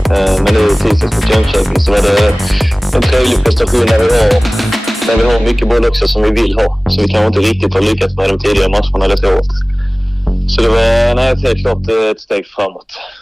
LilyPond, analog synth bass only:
\new Staff \with { instrumentName = "Analog synth bass" } { \clef bass \time 4/4 \key fis \phrygian \tempo 4 = 141 r16 fis,,16 fis,,16 fis,,16 r16 fis,16 fis,,16 g,,16 r16 a,,16 a,,16 a,,16 r16 fis,,16 fis,,16 fis,,16 | r16 fis,,16 fis,,16 fis,,16 r16 fis,,16 fis,,16 g,,16 r16 g,,16 g,,16 g,,16 r16 fis,,16 fis,,16 fis,,16 | r16 fis,,16 fis,,16 fis,,16 r16 fis,16 fis,,16 g,,16 r16 a,,16 a,,16 a,,16 r4 | fis,,1 |
fis,,1 | fis,,1 | fis,,1 | }